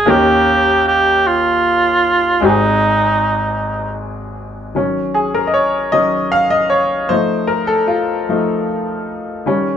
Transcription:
Already playing: G#4
0.05 D#2 D#3 A#3 C#4 D#4 G4 A#4
0.11 G4
0.88 G4
1.27 F4
2.40 G#1 G#2 G#3 C4 D#4 F#4 G4
2.45 D#4 G#4
4.75 D#3 F#3 C#4
5.14 G#4
5.34 A#4
5.47 D#5
5.54 C#5
5.92 D#3 F#3 C#4 D#5
6.32 F5
6.50 D#5
6.70 C#5
7.09 F3 A3 D#4 C5
7.47 A#4
7.67 A4
7.87 F4
8.29 F3 A3 D#4
9.46 D#3 G3 C#4

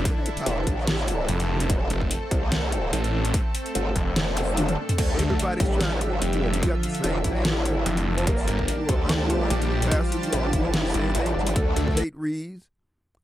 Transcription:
Already playing: D3 D4 E4 A4
0.05 kick, closed hi-hat
0.26 closed hi-hat
0.37 closed hi-hat
0.46 E1, closed hi-hat
0.67 A1, kick, closed hi-hat
0.87 snare, closed hi-hat
1.08 closed hi-hat
1.28 F1, closed hi-hat
1.40 closed hi-hat
1.60 closed hi-hat
1.70 F1 A3 C4, kick, closed hi-hat
1.90 F1, closed hi-hat
2.01 kick
2.11 closed hi-hat
2.31 C2, kick, closed hi-hat
2.52 snare, closed hi-hat
2.72 closed hi-hat
2.93 A1, closed hi-hat
3.04 closed hi-hat
3.25 closed hi-hat
3.34 kick, closed hi-hat
3.55 closed hi-hat
3.66 closed hi-hat
3.75 G1, closed hi-hat
3.96 F1, kick, closed hi-hat
4.16 F1, snare, closed hi-hat, swell
4.37 closed hi-hat, zap
4.57 closed hi-hat, high tom
4.69 closed hi-hat, high tom
4.89 closed hi-hat, mid tom
4.98 D2 D3 A3 D4 A4 E5, kick, closed hi-hat, crash
5.19 D2, closed hi-hat
5.30 kick
5.39 closed hi-hat
5.60 A1 G3 G4, kick, closed hi-hat
5.81 snare, closed hi-hat
6.01 G#1, closed hi-hat
6.22 F1 G3 G4, closed hi-hat
6.33 closed hi-hat
6.53 closed hi-hat
6.63 F3 F4, kick, closed hi-hat
6.83 closed hi-hat
6.95 closed hi-hat
7.04 E1, closed hi-hat
7.24 A1 E3 E4, kick, closed hi-hat
7.45 snare, closed hi-hat
7.65 G#1, closed hi-hat
7.86 F1, closed hi-hat
7.97 closed hi-hat
8.18 closed hi-hat
8.27 G1 G3 A#3 G4 A#4 A5, kick, closed hi-hat
8.48 G1, closed hi-hat
8.59 kick
8.68 closed hi-hat
8.89 D2 A3 A4, kick, closed hi-hat
9.09 snare, closed hi-hat
9.30 closed hi-hat
9.50 A#1 G3 G4, closed hi-hat
9.62 closed hi-hat
9.82 closed hi-hat
9.91 F3 F4, kick, closed hi-hat
10.12 closed hi-hat
10.23 closed hi-hat
10.33 A1, closed hi-hat
10.53 G1 E3 E4, kick, closed hi-hat
10.74 snare, closed hi-hat
10.94 G1, closed hi-hat
11.15 A1, closed hi-hat
11.26 closed hi-hat
11.35 G1
11.47 closed hi-hat
11.56 D2 D3 A3 A4 E5, kick, closed hi-hat
11.76 D2, closed hi-hat
11.88 kick
11.97 closed hi-hat

